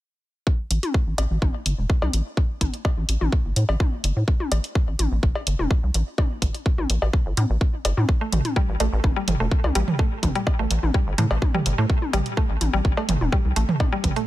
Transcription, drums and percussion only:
0.47 kick loud
0.71 open hi-hat medium
0.83 open hi-hat soft
0.83 high tom soft
0.94 kick loud
1.18 open hi-hat medium
1.18 cowbell medium
1.42 kick loud
1.42 high tom soft
1.66 open hi-hat medium
1.90 kick loud
2.02 high tom soft
2.02 cowbell medium
2.13 open hi-hat medium
2.37 kick loud
2.61 kick medium
2.61 open hi-hat medium
2.61 high tom soft
2.74 open hi-hat soft
2.85 kick loud
2.85 cowbell medium
3.09 open hi-hat medium
3.21 high tom soft
3.32 kick loud
3.56 open hi-hat medium
3.69 cowbell medium
3.80 kick loud
3.80 high tom soft
4.04 open hi-hat medium
4.28 kick loud
4.40 high tom soft
4.52 open hi-hat medium
4.52 cowbell medium
4.64 open hi-hat soft
4.75 kick loud
4.99 open hi-hat medium
4.99 high tom soft
5.23 kick loud
5.35 cowbell medium
5.47 open hi-hat medium
5.59 high tom soft
5.71 kick loud
5.94 open hi-hat medium
6.18 kick loud
6.18 high tom soft
6.18 cowbell medium
6.42 kick medium
6.42 open hi-hat medium
6.54 open hi-hat soft
6.66 kick loud
6.78 high tom soft
6.90 open hi-hat medium
7.02 cowbell medium
7.13 kick loud
7.37 open hi-hat medium
7.37 high tom soft
7.61 kick loud
7.85 open hi-hat medium
7.85 cowbell medium
7.97 high tom soft
8.09 kick loud
8.32 mid tom medium
8.32 open hi-hat medium
8.45 open hi-hat soft
8.45 high tom soft
8.56 kick loud
8.80 open hi-hat medium
8.80 cowbell medium
9.04 kick loud
9.04 high tom soft
9.28 mid tom medium
9.28 open hi-hat medium
9.51 kick loud
9.64 high tom soft
9.64 cowbell medium
9.75 open hi-hat medium
9.88 mid tom medium
9.99 kick loud
10.23 kick medium
10.23 mid tom medium
10.23 open hi-hat medium
10.23 high tom soft
10.35 open hi-hat soft
10.47 kick loud
10.47 cowbell medium
10.71 open hi-hat medium
10.83 high tom soft
10.94 kick loud
11.18 mid tom medium
11.18 open hi-hat medium
11.31 cowbell medium
11.42 kick loud
11.42 high tom soft
11.54 mid tom medium
11.66 open hi-hat medium
11.90 kick loud
12.02 high tom soft
12.13 mid tom medium
12.13 open hi-hat medium
12.13 cowbell medium
12.26 open hi-hat soft
12.37 kick loud
12.61 open hi-hat medium
12.61 high tom soft
12.85 kick loud
12.97 cowbell medium
13.09 mid tom medium
13.09 open hi-hat medium
13.21 high tom soft
13.32 kick loud
13.56 open hi-hat medium
13.69 mid tom medium
13.80 kick loud
13.80 high tom soft
13.80 cowbell medium
14.04 kick medium
14.04 mid tom medium
14.04 open hi-hat medium
14.16 open hi-hat soft

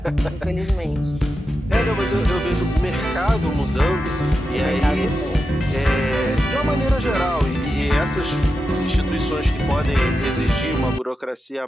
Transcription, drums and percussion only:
0.18 kick loud
0.18 snare loud
0.18 closed hi-hat medium
0.18 high conga medium
0.45 muted conga soft
0.68 kick loud
0.68 closed hi-hat medium
0.96 muted conga medium
0.96 low conga medium
1.21 kick loud
1.21 snare loud
1.21 closed hi-hat medium
1.21 high conga medium
1.37 high conga medium
1.47 snare soft
1.73 kick loud
1.73 crash loud
1.73 muted conga medium
1.99 open hi-hat medium
1.99 muted conga medium
2.25 kick loud
2.25 snare loud
2.25 closed hi-hat medium
2.25 high conga medium
2.51 open hi-hat medium
2.76 kick loud
2.76 closed hi-hat medium
3.02 open hi-hat medium
3.02 muted conga medium
3.28 kick loud
3.28 snare loud
3.28 closed hi-hat medium
3.28 high conga medium
3.43 high conga medium
3.54 open hi-hat medium
3.70 high conga medium
3.80 kick loud
3.80 closed hi-hat medium
3.80 muted conga medium
4.05 open hi-hat medium
4.05 muted conga medium
4.32 kick loud
4.32 snare loud
4.32 closed hi-hat medium
4.32 high conga medium
4.58 open hi-hat medium
4.83 kick loud
4.83 closed hi-hat medium
5.08 open hi-hat medium
5.08 muted conga medium
5.08 low conga medium
5.34 kick loud
5.34 snare loud
5.34 closed hi-hat medium
5.34 high conga medium
5.49 high conga medium
5.61 snare soft
5.61 open hi-hat medium
5.75 high conga soft
5.85 kick loud
5.85 closed hi-hat medium
5.85 muted conga medium
6.11 open hi-hat medium
6.11 muted conga medium
6.38 kick loud
6.38 snare loud
6.38 closed hi-hat medium
6.38 high conga loud
6.64 open hi-hat medium
6.88 kick loud
6.88 closed hi-hat medium
7.14 open hi-hat medium
7.14 muted conga medium
7.40 kick loud
7.40 snare loud
7.40 closed hi-hat medium
7.40 high conga medium
7.55 high conga medium
7.66 open hi-hat medium
7.81 high conga soft
7.91 kick loud
7.91 closed hi-hat medium
7.91 muted conga medium
8.17 open hi-hat medium
8.17 muted conga medium
8.43 kick loud
8.43 snare loud
8.43 closed hi-hat medium
8.43 high conga medium
8.69 open hi-hat medium
8.93 kick loud
8.93 closed hi-hat medium
9.19 open hi-hat medium
9.19 muted conga medium
9.19 low conga medium
9.45 kick loud
9.45 snare medium
9.45 high conga medium
9.60 high tom medium
9.60 high conga medium
9.71 mid tom loud
9.85 floor tom loud
9.85 high conga soft
9.97 kick loud
9.97 closed hi-hat medium
9.97 muted conga medium
10.22 open hi-hat medium
10.22 muted conga medium
10.48 kick loud
10.48 snare loud
10.48 closed hi-hat medium
10.48 high conga medium
10.74 open hi-hat medium
10.74 muted conga soft

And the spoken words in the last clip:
infelizmente. É, não, mas eu, eu, vejo o mercado mudando e o aí, mercado, sim. É, de uma maneira geral, e, e, essas instituições que podem exigir uma burocracia a